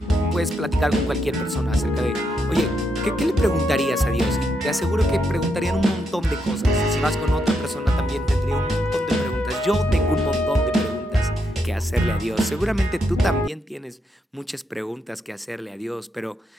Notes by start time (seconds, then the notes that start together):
Already playing: F#3 G#3 B3 D#4 G#4
0.08 E2 E3 G#3 B3 D#4 G#4, kick, closed hi-hat, muted conga
0.32 closed hi-hat
0.51 muted clean electric guitar stroke, closed hi-hat, muted conga
0.72 D#2 G#3 B3 D#4 A#4, kick, closed hi-hat
0.90 B1 F#3 B3 C#4 D#4 A4, muted clean electric guitar stroke, snare, closed hi-hat, high conga
1.15 closed hi-hat
1.32 F#3 C#4 D#4 A4, muted fingered electric bass stroke, closed hi-hat, low conga
1.54 C#2, muted clean electric guitar stroke, closed hi-hat
1.72 D2 G#3 A#3 D4 F4 G#4, muted clean electric guitar stroke, kick, closed hi-hat, muted conga
1.76 G#4
1.83 A#4
1.96 muted clean electric guitar stroke, closed hi-hat
2.15 G#3 D4 F4 A#4, closed hi-hat, muted conga
2.37 C2, muted clean electric guitar stroke, closed hi-hat
2.54 A#1 G#3 A#3 D4 F4 A#4, muted clean electric guitar stroke, snare, closed hi-hat, high conga
2.58 C5
2.78 closed hi-hat
2.96 G#3 D4 F4 A#4, closed hi-hat
3.04 D5
3.13 C5
3.18 muted clean electric guitar stroke, snare, closed hi-hat, high conga
3.22 A#4
3.30 C5
3.36 D#2 F#3 A#3 C#4 D#4 F#4 A#4 C#5, kick, closed hi-hat, muted conga
3.59 closed hi-hat
3.78 muted clean electric guitar stroke, closed hi-hat, muted conga
4.00 C#2 A#3 C#4 F#4 C#5, kick, closed hi-hat
4.17 E3 G3 C4 E4 A5, muted clean electric guitar stroke, snare, closed hi-hat, high conga
4.22 B4
4.42 closed hi-hat
4.60 G3 C4 E4 A4 A#4, muted fingered electric bass stroke, closed hi-hat
4.81 E2, muted clean electric guitar stroke, closed hi-hat
4.97 F#3 A#3, kick, closed hi-hat
5.01 F#1 C#4 E4 G#4 A#4
5.12 A#4
5.23 closed hi-hat
5.42 muted clean electric guitar stroke, closed hi-hat, muted conga, low conga
5.64 E1 F#3 C#4 E4 A#4, closed hi-hat
5.83 snare, closed hi-hat, high conga
6.06 closed hi-hat
6.23 F#3 C#4 E4 A#4, kick, open hi-hat
6.46 muted clean electric guitar stroke, snare, closed hi-hat, high conga
6.61 B3 D#4, kick, crash
6.65 G#1 F#3 B3 D#4 F#4 G#4 D5, muted conga
6.75 D#5
7.05 A#4, muted clean electric guitar stroke, closed hi-hat, muted conga
7.28 F#3 B3 D#4 A#4, muted fingered electric bass stroke, kick, closed hi-hat
7.47 B4, snare, closed hi-hat, high conga
7.69 closed hi-hat
7.87 B1 F#3 B3 D#4 G#4, kick, closed hi-hat, low conga
8.09 muted clean electric guitar stroke, closed hi-hat
8.28 F#1 B4, muted clean electric guitar stroke, kick, closed hi-hat
8.51 F#3 B3 D#4 G#4
8.70 G#1, muted clean electric guitar stroke, closed hi-hat, muted conga
8.92 muted clean electric guitar stroke, closed hi-hat
9.10 muted fingered electric bass stroke, muted clean electric guitar stroke, snare, closed hi-hat, high conga
9.33 B1
9.50 F#3 B3 D#4 G#4 D#5, closed hi-hat
9.73 F#1, muted clean electric guitar stroke, closed hi-hat, high conga
9.89 E1 F#3 A#3 D#4 E4 F#4, kick, closed hi-hat
9.93 G#4 D#5, muted conga
10.16 snare
10.32 muted clean electric guitar stroke, closed hi-hat, muted conga
10.55 F#3 A#3 D#4 A#4, muted fingered electric bass stroke, kick, closed hi-hat
10.74 snare, closed hi-hat, high conga
11.14 G#1 F#3 A#3 D#4 G#4, kick, closed hi-hat
11.36 muted clean electric guitar stroke, closed hi-hat
11.56 E1, muted clean electric guitar stroke, closed hi-hat, muted conga
11.78 muted clean electric guitar stroke
11.96 F#1 F#3 A#3 D#4 G#4, kick, closed hi-hat, muted conga, low conga
12.18 muted clean electric guitar stroke, closed hi-hat
12.37 muted clean electric guitar stroke, muted fingered electric bass stroke, snare, closed hi-hat, high conga
12.60 A#1, closed hi-hat
12.78 F#3 A#3 D#4 G#4, kick, closed hi-hat
13.00 F#1, muted clean electric guitar stroke, closed hi-hat, high conga
13.16 G#1 F#3 B3 D#4 F#4 G#4, kick, closed hi-hat
13.20 G#4 D#5, muted conga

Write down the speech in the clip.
puedes platicar con cualquier persona acerca de, oye, ¿qué, le preguntarías a Dios? Y te aseguro que preguntarían un montón de cosas. Y si vas con otra persona también tendría un montón de preguntas. Yo tengo un montón de preguntas que hacerle a Dios. Seguramente tú también tienes muchas preguntas que hacerle a Dios, pero